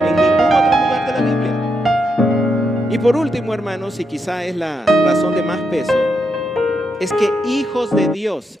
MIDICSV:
0, 0, Header, 1, 2, 480
1, 0, Start_track
1, 0, Key_signature, -4, "minor"
1, 0, Tempo, 674157
1, 1312, Time_signature, 4, 2, 24, 8
1, 5805, End_track
2, 0, Start_track
2, 0, Title_t, "Grand piano"
2, 0, Program_c, 0, 0
2, 0, Control_c, 0, 64, 127
2, 0, Note_on_c, 0, 44, 58
2, 0, Note_on_c, 0, 53, 52
2, 0, Note_on_c, 0, 60, 67
2, 0, Note_on_c, 0, 70, 96
2, 0, Note_on_c, 0, 72, 83
2, 0, Note_on_c, 0, 73, 93
2, 0, Note_on_c, 0, 75, 82
2, 102, Note_off_c, 0, 75, 0
2, 125, Note_on_c, 0, 75, 98
2, 273, Note_off_c, 0, 75, 0
2, 276, Note_on_c, 0, 77, 89
2, 327, Note_off_c, 0, 44, 0
2, 329, Note_off_c, 0, 53, 0
2, 331, Note_off_c, 0, 60, 0
2, 360, Note_off_c, 0, 77, 0
2, 363, Note_on_c, 0, 79, 95
2, 512, Note_off_c, 0, 79, 0
2, 514, Note_on_c, 0, 80, 102
2, 833, Note_on_c, 0, 47, 52
2, 839, Note_on_c, 0, 57, 46
2, 841, Control_c, 0, 64, 0
2, 842, Note_off_c, 0, 73, 0
2, 843, Note_off_c, 0, 72, 0
2, 844, Note_on_c, 0, 62, 55
2, 847, Note_off_c, 0, 70, 0
2, 984, Control_c, 0, 64, 127
2, 1200, Note_off_c, 0, 80, 0
2, 1288, Note_off_c, 0, 47, 0
2, 1291, Note_off_c, 0, 57, 0
2, 1294, Note_off_c, 0, 62, 0
2, 1320, Control_c, 0, 64, 0
2, 1320, Note_on_c, 0, 77, 91
2, 1439, Control_c, 0, 64, 127
2, 1550, Note_on_c, 0, 46, 57
2, 1556, Note_on_c, 0, 56, 56
2, 1561, Note_on_c, 0, 61, 65
2, 2007, Note_off_c, 0, 77, 0
2, 2242, Note_off_c, 0, 46, 0
2, 2245, Note_off_c, 0, 56, 0
2, 2248, Note_off_c, 0, 61, 0
2, 3241, Control_c, 0, 64, 0
2, 3374, Control_c, 0, 64, 127
2, 3470, Note_on_c, 0, 75, 112
2, 3474, Note_on_c, 0, 53, 51
2, 3479, Note_on_c, 0, 56, 47
2, 3483, Note_on_c, 0, 63, 53
2, 4164, Note_off_c, 0, 53, 0
2, 4167, Note_off_c, 0, 56, 0
2, 4169, Note_off_c, 0, 63, 0
2, 4192, Note_on_c, 0, 72, 87
2, 4212, Note_off_c, 0, 75, 0
2, 4670, Note_on_c, 0, 70, 66
2, 4686, Note_off_c, 0, 72, 0
2, 4920, Control_c, 0, 64, 0
2, 5059, Note_on_c, 0, 68, 69
2, 5065, Control_c, 0, 64, 127
2, 5074, Note_off_c, 0, 70, 0
2, 5512, Note_off_c, 0, 68, 0
2, 5633, Note_on_c, 0, 51, 47
2, 5639, Note_on_c, 0, 56, 48
2, 5643, Note_on_c, 0, 61, 56
2, 5805, Note_off_c, 0, 51, 0
2, 5805, Note_off_c, 0, 56, 0
2, 5805, Note_off_c, 0, 61, 0
2, 5805, End_track
0, 0, End_of_file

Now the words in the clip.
en ningún otro lugar de la Biblia. Y por último, hermanos, y quizá es la razón de más peso, es que hijos de Dios,